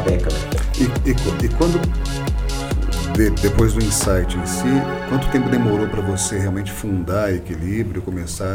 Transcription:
Already playing: D3 D4 A4 C#5 F#5
0.08 kick, closed hi-hat
0.19 closed hi-hat
0.30 open hi-hat
0.41 closed hi-hat
0.52 C#3 C#4 G#4 B4 F5, kick, closed hi-hat
0.63 closed hi-hat
0.74 open hi-hat
0.85 closed hi-hat
0.96 kick, closed hi-hat
1.07 closed hi-hat
1.18 open hi-hat
1.29 closed hi-hat
1.40 kick, closed hi-hat
1.51 closed hi-hat
1.62 open hi-hat
1.73 closed hi-hat
1.83 kick, closed hi-hat
1.95 closed hi-hat
2.05 open hi-hat
2.16 closed hi-hat
2.27 kick, closed hi-hat
2.38 closed hi-hat
2.49 open hi-hat
2.60 closed hi-hat
2.71 kick, closed hi-hat
2.82 closed hi-hat
2.93 open hi-hat
3.04 closed hi-hat
3.15 kick, closed hi-hat
3.26 closed hi-hat
3.37 open hi-hat
3.48 closed hi-hat
3.59 kick, closed hi-hat
3.70 closed hi-hat
3.81 open hi-hat
3.92 closed hi-hat
4.02 F#3 C#4 G#4 A4 F#5, kick, clap, floor tom

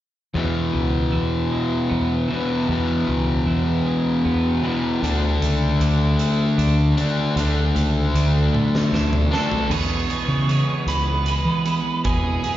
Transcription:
0.34 E2 B2 E3
0.73 C#2 B2
1.12 E2 E3
1.51 G#3
1.89 E2 B3
2.28 E3
2.32 E2 B2
2.67 E2
2.71 B2 E3
3.07 C#2 B2
3.46 E2 E3
3.86 G#3
4.25 E2 B3
4.63 E2 B2 E3
5.01 D2 D3 A3 D4, closed hi-hat
5.42 C#2 A3, closed hi-hat
5.80 D2 D3, closed hi-hat
6.19 A3, closed hi-hat
6.58 D2 D4, closed hi-hat
6.97 D3 A3 D4, closed hi-hat
7.36 D2 D3 A3 D4, closed hi-hat
7.75 C#2 A3, closed hi-hat
8.14 D2 D3, closed hi-hat
8.53 A3, high tom
8.75 snare
8.92 D2 D4, snare
9.13 mid tom
9.31 D3 A3 D4 A4, snare
9.35 D3
9.51 floor tom
9.70 E2 B2 E3 G#3 B3 G#4 C#5, crash
10.09 E3 G#3 B3 G#4, closed hi-hat
10.28 C#3
10.49 E3 G#3 B3 G#4, closed hi-hat
10.86 C#2 E3 G#3 B3 G#4 B4, closed hi-hat
11.26 E3 G#3 B3 G#4, closed hi-hat
11.45 E3
11.65 E3 G#3 B3 G#4, closed hi-hat
12.04 E2 B2 E3 G#3 B3 G#4, kick, closed hi-hat
12.43 E3 G#3 B3 G#4, closed hi-hat

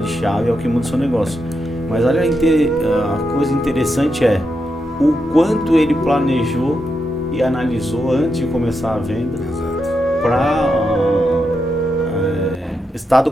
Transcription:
Already playing: E2 E3 G#4
1.89 A#4
2.67 B4
3.04 G#4
3.72 G#4
4.00 G#4
4.06 F#4
4.36 F#4
4.43 E4
6.01 F#4
9.38 F#4 G#4
9.52 G#4
9.78 C#5
10.19 D5
10.31 C#5
10.95 B4
11.53 A#4

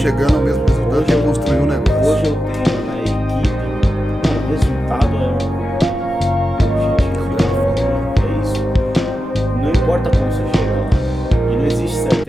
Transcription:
Already playing: A#1 G#3 D#4 F4 A#4 C5 F5 G#5 A#5
0.27 C2 D#3 G#3 D#4 F4 A#4, kick, closed hi-hat
0.67 A#1 D#3 G#3 D#4 F4, kick, closed hi-hat
1.06 A#1 D#3 G#3 D#4 F4 D5, snare, closed hi-hat
1.46 D2 G#3 D#4 F4, snare, closed hi-hat
1.85 G#1 G#2 D#3 G3 G#3 C4 D#4 G4 C5 D#5 G5 D#6, kick, closed hi-hat
2.25 C5, closed hi-hat
2.44 G3 C4 D#4
2.65 snare, closed hi-hat
3.05 G#1, closed hi-hat
3.42 A#1 D#3 G3 G#3 C4 D#4 G4 C5, kick, closed hi-hat
3.47 D#4
3.82 G#1 D#3 G3 C4 D#4, kick, closed hi-hat
4.21 G#1 D#3 G3 C4 D#4, snare, closed hi-hat
4.60 C2 D#3 G3 C4, kick, snare, closed hi-hat
4.64 D#4
5.00 F#1 F#2 C#3 F3 F#3 A#3 C#4 F4 A#4 C#5 F5 A#5 C#6, kick, closed hi-hat
5.40 closed hi-hat
5.59 F3 A#3 C#4
5.81 F5, snare, closed hi-hat
6.21 F#1, closed hi-hat
6.58 G#1 C#3 F3 F#3 A#3 C#4 F4 A#4 D#5, kick, closed hi-hat
6.98 F#1 C#3 F3 A#3 C#5, kick, closed hi-hat
7.02 C#4
7.37 F#1 C#3 F3 A#3, snare, closed hi-hat
7.41 C#4
7.76 A#1 C#3 F3 A#3 C#4, closed hi-hat
8.16 G#1 G#2 D#3 G3 G#3 C4 D#4 G4 C5 D#5 G5, kick, closed hi-hat
8.55 closed hi-hat
8.75 G3 C4 D#4, kick
8.95 snare, closed hi-hat
9.35 G#1, closed hi-hat
9.73 A#1 D#3 G3 G#3 C4 D#4 G4 B4, kick, closed hi-hat
9.77 D#4
9.82 C5
10.13 G#1 D#3 G3 C4 D#4, kick, closed hi-hat
10.52 G#1 D#3 G3 C4 D#4 C5, snare, closed hi-hat
10.91 C2 D#3 G3 C4, kick, snare, open hi-hat
10.95 D#4
11.30 A#1 A#2 F3 G#3 D#4 F4 A#4 F5 A#5, kick, closed hi-hat
11.70 closed hi-hat
11.90 G#3 D#4 A#4
11.94 F3
12.11 snare, closed hi-hat

